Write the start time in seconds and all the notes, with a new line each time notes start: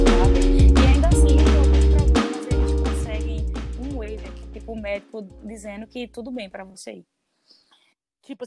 Already playing: D#1 C#4 F4 F#4 A#4
0.06 snare, closed hi-hat
0.16 snare
0.24 kick, closed hi-hat
0.34 snare
0.41 closed hi-hat
0.59 C#2, kick, closed hi-hat
0.69 closed hi-hat
0.77 C2, snare, closed hi-hat
0.86 kick, snare
0.94 closed hi-hat
1.04 G1, closed hi-hat
1.11 C2 D4 D#4 G4 A#4, kick, closed hi-hat
1.29 closed hi-hat
1.38 snare, closed hi-hat
1.46 snare, closed hi-hat
1.63 closed hi-hat
1.73 snare
1.81 closed hi-hat
1.91 closed hi-hat
1.99 C2, kick, closed hi-hat
2.08 closed hi-hat
2.16 snare, closed hi-hat
2.33 closed hi-hat
2.43 closed hi-hat
2.50 C2 D4 D#4 G4 A#4, kick, closed hi-hat
2.60 snare
2.68 closed hi-hat
2.78 closed hi-hat
2.85 snare, closed hi-hat
2.96 snare
3.03 kick, closed hi-hat
3.13 snare
3.21 closed hi-hat
3.38 A#1, kick, closed hi-hat
3.48 closed hi-hat
3.56 snare, closed hi-hat
3.65 kick
3.73 closed hi-hat
3.82 snare, closed hi-hat
3.90 A#1 C#4 F4 G#4 C5, kick, closed hi-hat
4.08 closed hi-hat
4.17 snare, closed hi-hat
4.25 snare, closed hi-hat
4.43 closed hi-hat
4.53 snare
4.60 closed hi-hat
4.69 closed hi-hat
4.77 A#1, kick, closed hi-hat
4.87 closed hi-hat
4.95 snare, closed hi-hat
5.13 closed hi-hat
5.22 closed hi-hat
5.29 A#1 C#4 F4 G#4 C5, kick, closed hi-hat
5.39 snare, closed hi-hat
5.47 closed hi-hat
5.57 closed hi-hat
5.65 snare, closed hi-hat
5.74 snare
5.82 kick, closed hi-hat
5.92 snare
6.00 closed hi-hat
6.17 F1, kick, closed hi-hat
6.27 closed hi-hat
6.35 snare, closed hi-hat
6.44 kick, snare
6.52 G#1, snare, closed hi-hat
6.61 A#1, snare, closed hi-hat